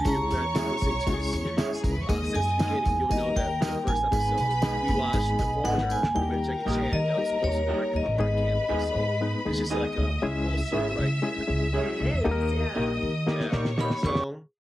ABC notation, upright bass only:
X:1
M:4/4
L:1/16
Q:1/4=118
K:D#phr
V:1 name="Upright bass" clef=bass
C,,2 E,,4 B,,,2 C,,2 E,,3 z C,, E,, | D,,2 F,,4 E,,2 D,,2 D,,4 =A,,,2 | G,,,2 B,,,4 F,,,2 G,,,2 B,,,2 G,,,3 F,,, | D,,4 A,,,2 D,2 z2 D,,3 z D,, =A,,, |
G,,,4 D,,2 G,,4 D,,4 =D,,2 | C,,4 G,,,2 C,2 z2 C,,3 z C,, E,, | D,,4 A,,,2 D,4 A,,4 ^E,,2 |]